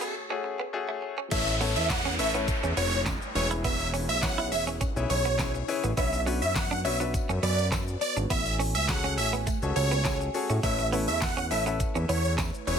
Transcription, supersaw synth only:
1.31 1.55 E5 loud
1.76 1.87 E5 medium
1.90 2.13 F#5 medium
2.19 2.31 E5 medium
2.77 3.01 C#5 medium
3.35 3.48 C#5 medium
3.64 3.88 E5 loud
4.09 4.20 E5 medium
4.23 4.46 F#5 medium
4.52 4.64 E5 medium
5.10 5.52 C#5 medium
5.97 6.21 E5 loud
6.42 6.53 E5 medium
6.55 6.79 F#5 medium
6.85 6.97 E5 medium
7.43 7.67 D5 medium
8.01 8.14 D5 medium
8.30 8.54 E5 loud
8.75 8.86 E5 medium
8.89 9.12 F#5 medium
9.18 9.30 E5 medium
9.76 10.18 C#5 medium
10.63 10.87 E5 loud
11.08 11.19 E5 medium
11.22 11.45 F#5 medium
11.51 11.63 E5 medium
12.09 12.33 C#5 medium
12.67 12.78 C#5 medium

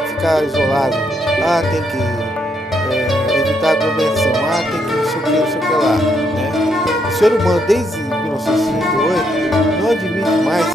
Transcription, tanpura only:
0.00 0.58 A2 medium
0.00 1.11 D3 medium
0.07 3.22 D2 medium
0.58 1.64 A2 medium
1.11 2.17 D3 medium
1.64 3.75 A2 medium
2.17 2.69 D3 medium
2.69 4.29 D3 medium
3.22 5.33 D2 medium
3.75 5.84 A2 medium
4.29 4.79 D3 medium
4.79 6.38 D3 medium
5.33 7.41 D2 medium
5.84 7.94 A2 medium
6.39 6.91 D3 medium
6.91 8.44 D3 medium
7.42 9.46 D2 medium
7.94 9.98 A2 medium
8.44 8.94 D3 medium
8.94 10.50 D3 medium
9.47 10.73 D2 medium
9.98 10.73 A2 medium
10.50 10.73 D3 medium

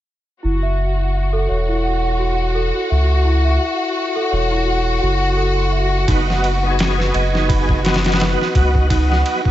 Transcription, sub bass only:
0.44 1.47 F#1 medium
1.50 2.72 E1 medium
2.91 3.58 C#2 medium
4.32 5.00 E1 medium
5.03 6.05 F#1 medium
6.08 7.11 F#1 loud
7.15 8.36 F#1 medium
8.55 9.23 C#2 medium

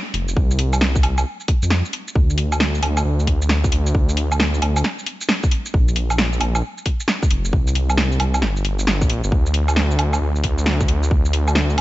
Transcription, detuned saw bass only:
0.14 0.35 F1 medium
0.37 1.03 C2 loud
1.03 1.25 C2 medium
1.63 1.83 F2 loud
2.15 2.82 D2 medium
2.83 3.04 D2 medium
3.05 3.94 D2 loud
3.95 4.61 D2 loud
4.62 4.83 D2 medium
5.74 6.40 A#1 loud
6.41 6.62 A#1 medium
7.31 7.52 F1 medium
7.53 8.19 C2 loud
8.20 8.44 C2 medium
8.42 9.03 G1 loud
9.01 9.22 A#1 loud
9.24 9.31 G1 loud
9.32 9.98 D2 loud
9.99 10.20 D2 medium
10.21 11.10 D2 loud
11.11 11.77 D2 loud

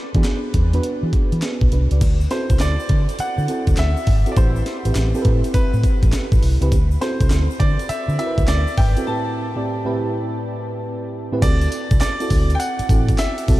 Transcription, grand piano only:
0.00 1.09 B4 medium
2.31 2.61 C5 medium
2.61 3.15 D5 medium
3.20 3.74 F#5 loud
3.79 4.34 E5 loud
4.32 4.37 D5 medium
4.37 5.21 C5 medium
5.54 6.09 B4 loud
7.01 7.62 C5 medium
7.60 7.90 D5 medium
7.89 8.17 E5 medium
8.19 8.49 E5 loud
8.48 8.79 D5 medium
8.78 9.05 G5 medium
9.07 10.80 A5 loud
11.42 11.99 D5 loud
12.01 12.51 D5 loud
12.55 12.60 G5 medium
12.59 13.20 F#5 loud
13.19 13.59 E5 loud

